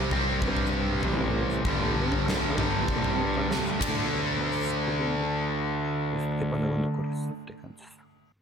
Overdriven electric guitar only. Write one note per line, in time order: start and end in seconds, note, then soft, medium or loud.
0.00 0.14 G3 medium
0.00 0.11 C4 medium
0.13 1.65 C3 medium
0.13 1.65 G3 medium
0.13 1.64 C4 medium
1.65 2.56 G2 medium
1.65 2.56 D3 medium
1.65 2.56 G3 medium
2.57 3.82 G2 medium
2.57 3.78 D3 medium
2.57 3.80 G3 medium
3.79 7.29 D3 medium
3.79 7.31 A3 medium
3.79 7.33 D4 medium